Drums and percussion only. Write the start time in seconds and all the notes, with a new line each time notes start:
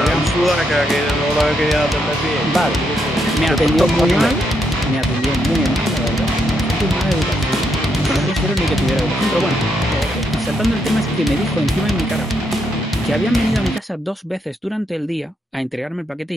0.06 kick, china
0.27 kick
0.48 china
0.89 snare, china
1.10 kick
1.30 china
1.40 kick
1.71 kick, china
1.92 kick
2.13 china
2.54 snare, china
2.75 kick
2.97 snare
3.17 snare
3.27 snare
3.37 kick, crash
3.47 kick
3.58 kick
3.68 kick
3.79 kick, crash
3.89 kick
3.99 kick
4.10 kick
4.20 snare, crash
4.31 kick
4.41 kick
4.51 kick
4.62 kick, crash
4.72 kick
4.82 kick
5.03 kick, crash
5.24 kick
5.35 kick
5.44 kick, crash
5.55 kick
5.66 kick
5.76 kick
5.86 snare, crash
5.97 kick
6.07 kick
6.18 kick
6.27 kick, crash
6.39 kick
6.49 kick
6.60 kick
6.70 kick, crash
6.80 kick
6.91 kick
7.01 kick
7.12 kick, crash
7.22 kick
7.32 kick
7.43 kick
7.52 snare, crash
7.63 kick
7.74 kick
7.84 kick
7.95 kick, crash
8.05 kick
8.16 kick
8.36 kick, crash
8.57 kick
8.68 kick
8.78 kick, crash
8.89 kick
8.99 kick
9.21 snare
9.40 high tom
9.51 high tom
9.61 mid tom
9.82 floor tom
9.92 floor tom
10.02 kick, open hi-hat
10.23 kick
10.34 kick
10.45 open hi-hat
10.65 kick
10.85 snare, open hi-hat
11.27 kick, open hi-hat
11.69 kick, open hi-hat
11.89 kick
12.00 kick
12.10 open hi-hat
12.31 kick
12.51 snare, open hi-hat
12.93 kick, open hi-hat
13.35 kick, open hi-hat
13.56 kick
13.66 kick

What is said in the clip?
un sudaca que no la quería atender bien, Vale. lo digo yo. Me ¿Qué atendió muy mal, me atendió muy mal, la verdad, con bastante mala educación. No, no considero ni que tuviera educación, pero bueno, eh, y saltando el tema es que me dijo encima en mi cara que habían venido a mi casa dos veces durante el día a entregarme el paquete